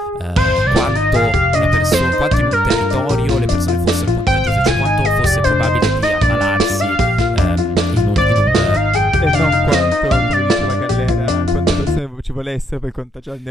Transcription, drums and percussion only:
0.36 kick medium
0.36 crash medium
0.56 closed hi-hat medium
0.76 snare loud
0.76 closed hi-hat medium
0.95 closed hi-hat medium
1.14 closed hi-hat medium
1.34 kick medium
1.34 closed hi-hat medium
1.53 closed hi-hat medium
1.73 closed hi-hat medium
1.92 snare medium
1.92 closed hi-hat medium
2.12 closed hi-hat medium
2.31 kick medium
2.31 closed hi-hat medium
2.51 closed hi-hat medium
2.70 snare loud
2.70 closed hi-hat medium
2.90 closed hi-hat medium
3.09 closed hi-hat medium
3.29 kick medium
3.29 snare soft
3.29 closed hi-hat medium
3.49 closed hi-hat medium
3.68 closed hi-hat medium
3.87 snare medium
3.87 closed hi-hat medium
4.07 closed hi-hat medium
4.27 kick medium
4.27 closed hi-hat medium
4.46 closed hi-hat medium
4.66 snare medium
4.66 closed hi-hat medium
4.85 closed hi-hat medium
5.05 closed hi-hat medium
5.24 kick medium
5.24 closed hi-hat medium
5.44 closed hi-hat medium
5.63 closed hi-hat medium
5.82 snare loud
5.82 closed hi-hat medium
6.02 snare soft
6.02 closed hi-hat medium
6.21 kick medium
6.21 closed hi-hat medium
6.41 closed hi-hat medium
6.60 snare loud
6.60 closed hi-hat medium
6.80 closed hi-hat medium
6.99 kick loud
6.99 closed hi-hat medium
7.18 kick medium
7.18 snare soft
7.18 closed hi-hat medium
7.38 kick loud
7.38 closed hi-hat medium
7.57 closed hi-hat medium
7.77 snare loud
7.77 closed hi-hat medium
7.96 closed hi-hat medium
8.16 kick medium
8.16 closed hi-hat medium
8.35 closed hi-hat medium
8.55 snare loud
8.55 closed hi-hat medium
8.74 closed hi-hat medium
8.93 closed hi-hat medium
9.13 kick medium
9.13 closed hi-hat medium
9.33 closed hi-hat medium
9.52 closed hi-hat medium
9.72 snare medium
9.72 closed hi-hat medium
9.91 closed hi-hat medium
10.11 kick medium
10.11 closed hi-hat medium
10.31 closed hi-hat medium
10.50 snare loud
10.50 closed hi-hat medium
10.70 closed hi-hat medium
10.89 closed hi-hat medium
11.08 kick medium
11.08 closed hi-hat medium
11.28 closed hi-hat medium
11.47 closed hi-hat medium
11.67 snare medium
11.67 closed hi-hat medium
11.86 closed hi-hat medium

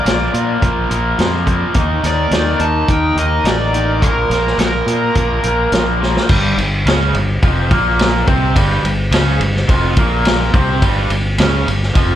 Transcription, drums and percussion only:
0.06 snare loud
0.06 closed hi-hat medium
0.34 closed hi-hat medium
0.62 kick loud
0.62 closed hi-hat medium
0.91 closed hi-hat medium
1.19 snare loud
1.19 closed hi-hat medium
1.47 kick medium
1.47 closed hi-hat medium
1.74 kick loud
1.74 closed hi-hat medium
2.04 snare soft
2.04 closed hi-hat medium
2.31 snare medium
2.31 closed hi-hat medium
2.59 closed hi-hat medium
2.88 kick medium
2.88 closed hi-hat medium
3.17 closed hi-hat medium
3.45 snare loud
3.45 closed hi-hat medium
3.74 closed hi-hat medium
4.02 kick medium
4.02 closed hi-hat medium
4.31 snare soft
4.31 closed hi-hat medium
4.47 snare soft
4.59 snare loud
4.59 closed hi-hat medium
4.88 closed hi-hat medium
5.15 kick loud
5.15 closed hi-hat medium
5.43 closed hi-hat medium
5.72 snare loud
5.72 closed hi-hat medium
6.03 snare medium
6.17 snare medium
6.29 kick loud
6.29 crash loud
6.58 ride medium
6.87 snare loud
6.87 ride medium
7.14 ride medium
7.43 kick medium
7.43 ride medium
7.71 kick loud
7.71 ride medium
7.99 snare loud
7.99 ride medium
8.27 kick loud
8.27 ride medium
8.56 kick medium
8.56 ride medium
8.85 ride medium
9.12 snare loud
9.12 ride loud
9.41 ride medium
9.56 snare soft
9.69 kick loud
9.69 ride medium
9.97 kick loud
9.97 ride medium
10.25 snare loud
10.25 ride medium
10.54 kick loud
10.54 ride medium
10.82 kick medium
10.82 ride medium
11.10 ride medium
11.38 snare loud
11.38 ride medium
11.68 ride medium
11.83 snare soft
11.95 kick loud
11.95 ride medium

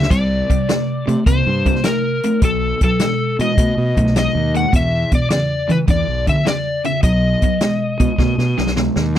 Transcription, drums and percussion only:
0.02 snare medium
0.11 kick loud
0.11 closed hi-hat medium
0.11 crash medium
0.50 kick medium
0.50 closed hi-hat medium
0.69 snare loud
0.69 closed hi-hat medium
1.08 closed hi-hat medium
1.26 kick loud
1.26 closed hi-hat medium
1.66 kick medium
1.66 closed hi-hat soft
1.75 snare soft
1.83 snare loud
1.83 closed hi-hat medium
2.23 closed hi-hat medium
2.42 kick loud
2.42 closed hi-hat medium
2.81 kick medium
2.81 closed hi-hat medium
2.99 snare loud
2.99 closed hi-hat medium
3.39 closed hi-hat medium
3.58 kick loud
3.58 closed hi-hat medium
3.97 kick medium
3.97 closed hi-hat medium
4.07 snare soft
4.16 snare loud
4.16 closed hi-hat medium
4.55 closed hi-hat medium
4.73 kick loud
4.73 closed hi-hat medium
5.12 kick medium
5.12 closed hi-hat medium
5.30 snare loud
5.30 closed hi-hat medium
5.70 closed hi-hat medium
5.88 kick loud
5.88 closed hi-hat medium
6.27 kick medium
6.27 closed hi-hat medium
6.46 snare loud
6.46 closed hi-hat medium
6.84 closed hi-hat medium
7.03 kick loud
7.03 closed hi-hat medium
7.42 kick medium
7.42 closed hi-hat medium
7.60 snare medium
7.60 closed hi-hat medium
8.00 kick medium
8.00 closed hi-hat medium
8.18 kick loud
8.18 snare medium
8.38 snare medium
8.58 snare medium
8.67 snare medium
8.76 snare medium
8.96 snare medium
9.15 snare medium

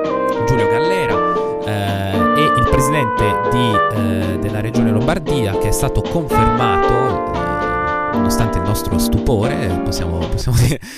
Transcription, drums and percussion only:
0.04 kick medium
0.04 cross-stick medium
0.04 snare soft
0.31 snare soft
0.57 snare soft
0.83 kick soft
0.83 snare soft
1.10 kick medium
1.10 cross-stick medium
1.10 snare soft
1.36 snare soft
1.62 snare soft
1.87 kick soft
1.87 cross-stick medium
1.87 snare soft
2.13 kick medium
2.13 snare soft
2.40 snare soft
2.66 cross-stick medium
2.66 snare soft
2.91 kick soft
2.91 snare soft
3.17 kick medium
3.17 cross-stick medium
3.17 snare soft
3.44 snare soft
3.70 snare soft
3.96 kick soft
3.96 snare soft
4.22 kick medium
4.22 cross-stick medium
4.22 snare soft
4.48 snare soft
4.74 snare soft
5.00 kick soft
5.00 snare soft
5.26 kick medium
5.26 cross-stick medium
5.26 snare soft
5.52 snare soft
5.78 snare soft
6.04 kick soft
6.04 cross-stick medium
6.04 snare soft
6.30 kick medium
6.30 snare soft
6.30 crash medium
6.56 snare soft
6.82 cross-stick medium
6.82 snare soft
7.08 kick soft
7.08 snare soft
7.34 kick medium
7.34 cross-stick medium
7.34 snare soft
7.60 snare soft
7.87 snare soft
8.13 kick soft
8.13 snare soft
8.38 kick medium
8.38 cross-stick medium
8.38 snare soft
8.64 snare soft
8.91 snare soft
9.17 kick soft
9.17 snare soft
9.43 kick medium
9.43 cross-stick medium
9.43 snare soft
9.69 snare soft
9.95 snare soft
10.21 kick soft
10.21 cross-stick medium
10.21 snare soft

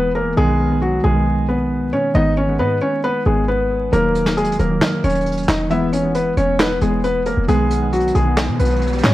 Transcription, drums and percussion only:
3.93 closed hi-hat medium
4.15 closed hi-hat medium
4.26 snare medium
4.37 closed hi-hat medium
4.45 closed hi-hat medium
4.52 closed hi-hat medium
4.59 closed hi-hat medium
4.82 snare loud
4.82 clap loud
5.04 closed hi-hat medium
5.09 closed hi-hat medium
5.15 closed hi-hat medium
5.21 closed hi-hat soft
5.26 closed hi-hat medium
5.32 closed hi-hat medium
5.37 closed hi-hat medium
5.43 closed hi-hat medium
5.48 snare loud
5.48 clap medium
5.71 closed hi-hat medium
5.93 closed hi-hat medium
6.15 closed hi-hat medium
6.37 closed hi-hat medium
6.59 snare loud
6.59 clap loud
6.81 closed hi-hat medium
7.04 closed hi-hat medium
7.26 closed hi-hat medium
7.48 closed hi-hat medium
7.71 closed hi-hat medium
7.93 closed hi-hat medium
8.00 closed hi-hat medium
8.08 closed hi-hat medium
8.15 closed hi-hat medium
8.37 snare loud
8.37 clap loud
8.59 closed hi-hat medium
8.65 closed hi-hat medium
8.70 closed hi-hat medium
8.76 closed hi-hat soft
8.82 closed hi-hat medium
8.87 closed hi-hat medium
8.93 closed hi-hat medium
8.98 closed hi-hat medium
9.04 snare loud
9.04 clap medium

